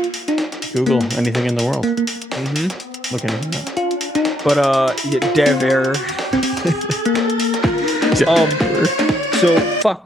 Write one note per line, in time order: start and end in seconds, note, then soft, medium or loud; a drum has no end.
0.00 closed hi-hat soft
0.00 riser medium
0.14 closed hi-hat medium
0.14 open hi-hat loud
0.28 0.43 D#4 medium
0.28 snare soft
0.28 closed hi-hat medium
0.38 snare loud
0.38 closed hi-hat medium
0.52 snare soft
0.52 closed hi-hat soft
0.62 closed hi-hat medium
0.62 open hi-hat loud
0.76 closed hi-hat soft
0.76 closed hi-hat medium
0.86 1.04 A#3 medium
0.86 closed hi-hat medium
1.01 snare soft
1.01 closed hi-hat medium
1.11 closed hi-hat medium
1.11 open hi-hat loud
1.25 closed hi-hat medium
1.35 snare loud
1.35 closed hi-hat medium
1.49 closed hi-hat soft
1.59 closed hi-hat medium
1.59 open hi-hat loud
1.73 closed hi-hat medium
1.83 1.92 A#3 medium
1.83 closed hi-hat medium
1.97 2.04 A#3 medium
1.97 closed hi-hat soft
2.07 closed hi-hat medium
2.07 open hi-hat loud
2.22 closed hi-hat medium
2.32 snare loud
2.32 open hi-hat medium
2.46 snare soft
2.46 closed hi-hat soft
2.56 closed hi-hat medium
2.56 open hi-hat loud
2.70 snare medium
2.70 closed hi-hat medium
2.80 closed hi-hat medium
2.94 closed hi-hat medium
3.04 closed hi-hat medium
3.04 open hi-hat loud
3.18 closed hi-hat medium
3.28 snare loud
3.28 closed hi-hat medium
3.43 closed hi-hat soft
3.52 closed hi-hat medium
3.52 open hi-hat loud
3.67 snare medium
3.67 closed hi-hat medium
3.77 3.94 F4 medium
3.77 closed hi-hat medium
3.91 closed hi-hat soft
4.01 closed hi-hat medium
4.01 open hi-hat loud
4.15 4.30 D#4 medium
4.15 snare soft
4.15 closed hi-hat medium
4.25 snare loud
4.25 closed hi-hat medium
4.39 snare soft
4.39 closed hi-hat soft
4.49 closed hi-hat medium
4.49 open hi-hat loud
4.64 closed hi-hat medium
4.64 closed hi-hat soft
4.73 closed hi-hat medium
4.88 snare soft
4.88 closed hi-hat medium
4.98 closed hi-hat medium
4.98 open hi-hat loud
5.12 closed hi-hat medium
5.22 5.39 F4 medium
5.22 snare loud
5.22 closed hi-hat medium
5.36 closed hi-hat soft
5.46 5.55 C4 medium
5.46 closed hi-hat medium
5.46 open hi-hat loud
5.60 5.67 C4 medium
5.60 closed hi-hat medium
5.70 closed hi-hat medium
5.84 closed hi-hat soft
5.94 closed hi-hat medium
5.94 open hi-hat loud
6.09 closed hi-hat medium
6.19 snare loud
6.19 open hi-hat medium
6.33 6.39 C4 medium
6.33 snare soft
6.33 closed hi-hat soft
6.43 6.52 C4 medium
6.43 closed hi-hat medium
6.43 open hi-hat loud
6.57 snare medium
6.57 closed hi-hat medium
6.67 closed hi-hat medium
6.81 closed hi-hat soft
6.91 closed hi-hat medium
6.91 open hi-hat loud
7.05 7.54 A#3 medium
7.05 closed hi-hat medium
7.15 snare loud
7.15 closed hi-hat medium
7.30 closed hi-hat soft
7.40 closed hi-hat medium
7.40 open hi-hat loud
7.54 snare medium
7.54 closed hi-hat medium
7.64 7.81 F4 medium
7.64 kick loud
7.64 snare medium
7.64 closed hi-hat medium
7.78 closed hi-hat soft
7.88 closed hi-hat medium
7.88 open hi-hat loud
8.02 8.17 D#4 medium
8.02 snare soft
8.02 closed hi-hat medium
8.12 kick loud
8.12 snare loud
8.12 closed hi-hat medium
8.26 snare soft
8.26 closed hi-hat soft
8.36 snare medium
8.36 closed hi-hat medium
8.36 open hi-hat loud
8.51 closed hi-hat soft
8.51 closed hi-hat medium
8.61 8.78 F4 medium
8.61 kick loud
8.61 snare soft
8.61 closed hi-hat medium
8.75 snare soft
8.75 closed hi-hat soft
8.85 closed hi-hat medium
8.85 open hi-hat loud
8.99 9.14 D#4 medium
8.99 snare soft
8.99 closed hi-hat medium
9.09 kick loud
9.09 snare loud
9.09 closed hi-hat medium
9.23 closed hi-hat soft
9.33 snare medium
9.33 closed hi-hat medium
9.33 open hi-hat loud
9.47 closed hi-hat medium
9.57 9.75 F4 medium
9.57 kick loud
9.57 snare medium
9.57 closed hi-hat medium
9.72 closed hi-hat soft